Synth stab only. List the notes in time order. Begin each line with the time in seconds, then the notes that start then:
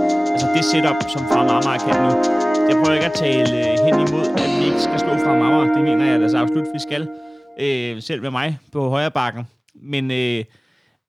Already playing: G#3 C4 D#4 F4
1.30 G#3 C4 D#4 F4
1.90 G#3 C4 D#4 F4
3.91 G#3 C4 D#4 F4
4.34 F#3 A#3 C#4
4.40 F4